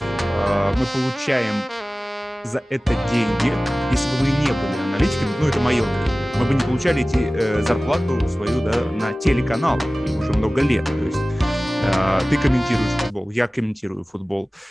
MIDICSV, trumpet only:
0, 0, Header, 1, 2, 480
1, 0, Start_track
1, 0, Tempo, 533808
1, 660, Time_signature, 4, 2, 24, 8
1, 11789, End_track
2, 0, Start_track
2, 0, Title_t, "Trumpet"
2, 0, Program_c, 0, 56
2, 0, Note_on_c, 0, 58, 101
2, 439, Note_on_c, 0, 56, 90
2, 453, Note_off_c, 0, 58, 0
2, 568, Note_on_c, 0, 58, 95
2, 581, Note_off_c, 0, 56, 0
2, 668, Note_off_c, 0, 58, 0
2, 674, Note_on_c, 0, 60, 122
2, 1044, Note_on_c, 0, 62, 102
2, 1057, Note_off_c, 0, 60, 0
2, 1143, Note_on_c, 0, 60, 116
2, 1156, Note_off_c, 0, 62, 0
2, 1513, Note_off_c, 0, 60, 0
2, 1521, Note_on_c, 0, 58, 99
2, 1626, Note_on_c, 0, 56, 94
2, 1640, Note_off_c, 0, 58, 0
2, 2343, Note_off_c, 0, 56, 0
2, 2588, Note_on_c, 0, 58, 104
2, 2661, Note_on_c, 0, 60, 90
2, 2675, Note_off_c, 0, 58, 0
2, 2734, Note_on_c, 0, 58, 106
2, 2747, Note_off_c, 0, 60, 0
2, 3072, Note_on_c, 0, 56, 91
2, 3086, Note_off_c, 0, 58, 0
2, 3306, Note_off_c, 0, 56, 0
2, 3315, Note_on_c, 0, 58, 97
2, 3531, Note_off_c, 0, 58, 0
2, 3558, Note_on_c, 0, 62, 119
2, 3773, Note_off_c, 0, 62, 0
2, 3801, Note_on_c, 0, 62, 104
2, 4014, Note_off_c, 0, 62, 0
2, 4036, Note_on_c, 0, 60, 94
2, 4272, Note_on_c, 0, 58, 93
2, 4285, Note_off_c, 0, 60, 0
2, 4503, Note_off_c, 0, 58, 0
2, 4509, Note_on_c, 0, 60, 114
2, 4742, Note_on_c, 0, 58, 92
2, 4756, Note_off_c, 0, 60, 0
2, 4991, Note_on_c, 0, 56, 101
2, 5005, Note_off_c, 0, 58, 0
2, 5225, Note_off_c, 0, 56, 0
2, 5230, Note_on_c, 0, 58, 97
2, 5448, Note_off_c, 0, 58, 0
2, 5461, Note_on_c, 0, 60, 98
2, 6144, Note_off_c, 0, 60, 0
2, 10264, Note_on_c, 0, 62, 113
2, 10754, Note_on_c, 0, 60, 96
2, 10767, Note_off_c, 0, 62, 0
2, 10994, Note_on_c, 0, 62, 100
2, 11008, Note_off_c, 0, 60, 0
2, 11228, Note_on_c, 0, 65, 116
2, 11241, Note_off_c, 0, 62, 0
2, 11702, Note_off_c, 0, 65, 0
2, 11719, Note_on_c, 0, 63, 98
2, 11789, Note_off_c, 0, 63, 0
2, 11789, End_track
0, 0, End_of_file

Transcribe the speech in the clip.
э, мы получаем за это деньги, если бы мы не были аналитиками, ну, это мое мнение, мы бы не получали эти, э, зарплату свою да, на телеканалах и уже много лет. То есть ты комментируешь футбол, я комментирую футбол.